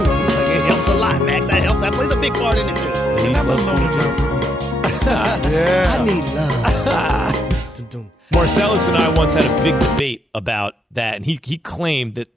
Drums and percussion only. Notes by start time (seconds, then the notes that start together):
0.05 kick, ride
0.28 snare, ride
0.46 ride
0.69 snare, ride
0.87 kick, snare
1.11 high tom
1.52 floor tom
1.61 floor tom
1.69 kick, closed hi-hat
1.93 cross-stick, closed hi-hat
2.11 kick, closed hi-hat
2.34 cross-stick, closed hi-hat
2.52 kick, closed hi-hat
2.76 cross-stick, closed hi-hat
2.95 closed hi-hat
3.18 cross-stick, closed hi-hat
3.35 kick, closed hi-hat
3.58 cross-stick, closed hi-hat
3.76 kick, closed hi-hat
4.00 cross-stick, closed hi-hat
4.18 kick, closed hi-hat
4.42 cross-stick, closed hi-hat
4.61 closed hi-hat
4.84 cross-stick, closed hi-hat
5.01 kick, closed hi-hat
5.25 cross-stick, closed hi-hat
5.43 kick, closed hi-hat
5.66 cross-stick, closed hi-hat
5.84 kick, closed hi-hat
6.08 cross-stick, closed hi-hat
6.27 closed hi-hat
6.50 cross-stick, closed hi-hat
6.67 kick, closed hi-hat
6.91 cross-stick, closed hi-hat
7.09 kick, closed hi-hat
7.33 cross-stick, closed hi-hat
7.50 kick, crash
8.33 kick, crash
8.57 snare, ride
8.75 ride
8.98 snare, ride
9.16 kick, ride
9.39 snare, ride
9.58 ride
9.81 kick, snare, ride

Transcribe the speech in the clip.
like it helps a lot, Max. That helps. That plays a big part in it too. Ladies when I'm love alone Cool in J. my room, Yeah. I need love. Marcellus and I once had a big debate about that, and he he claimed that